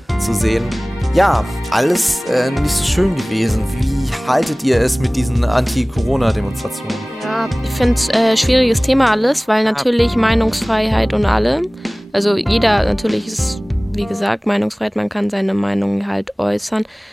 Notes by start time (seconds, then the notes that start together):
0.09 G1 F3 A#3 D4 F4 G4 A#4, kick, closed hi-hat
0.41 D4, kick, shaker
0.58 snare
0.72 snare, closed hi-hat
1.02 C2 F3 A#3 C4 D4 G4, kick, closed hi-hat, shaker
1.33 A#1, kick, closed hi-hat
1.65 closed hi-hat, shaker
1.95 snare, closed hi-hat
2.26 F3 A#3 D4 G4, shaker
2.55 G1 F3 A#3 D4 F4 G4, kick, closed hi-hat
2.88 F1 D4, kick, shaker
3.19 snare, closed hi-hat
3.48 G1 F3 A#3 C4 D4 G4, kick, closed hi-hat, shaker
3.81 G1, kick, closed hi-hat
4.11 A#3, closed hi-hat, shaker
4.43 snare, closed hi-hat
4.72 C2 D#3 A#3 C4 G4, kick, shaker
5.04 D#3 A#3 C4 G4, kick, closed hi-hat
5.35 kick, shaker
5.52 snare
5.66 snare, closed hi-hat
5.95 G1 D#3 A#3 C4 D#4 G4 C5, kick, closed hi-hat, shaker
6.28 C2, kick, closed hi-hat
6.59 closed hi-hat, shaker
6.90 snare, closed hi-hat
7.21 D#3 A#3 C4 G4, shaker
7.50 C2 D#3 A#3 C4 G4, kick, closed hi-hat
7.83 A#1, kick, shaker
8.00 snare
8.14 snare, closed hi-hat
8.41 G1 D#3 A#3 C4 G4, kick
8.46 closed hi-hat, shaker
8.75 A#1, kick, closed hi-hat
9.07 closed hi-hat, shaker
9.98 G1 F3 A#3 D4 F4 G4, kick
10.30 D4, kick
10.47 snare
10.62 snare
10.91 C2 F3 A#3 C4 D4 G4, kick
11.23 A#1, kick
11.85 snare
12.16 F3 A#3 D4 G4
12.45 G1 F3 A#3 D4 F4 G4, kick
12.77 F1 D4, kick
13.09 snare
13.38 G1 F3 A#3 C4 D4 G4, kick
13.70 G1, kick
14.01 A#3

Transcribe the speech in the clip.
zu sehen ja, alles äh, nicht so schön gewesen. Wie haltet ihr es mit diesen Anti-Corona-Demonstrationen? Ja, ich finde es äh, schwieriges Thema alles, weil natürlich ja. Meinungsfreiheit und allem. Also jeder natürlich ist, wie gesagt, Meinungsfreiheit, man kann seine Meinung halt äußern.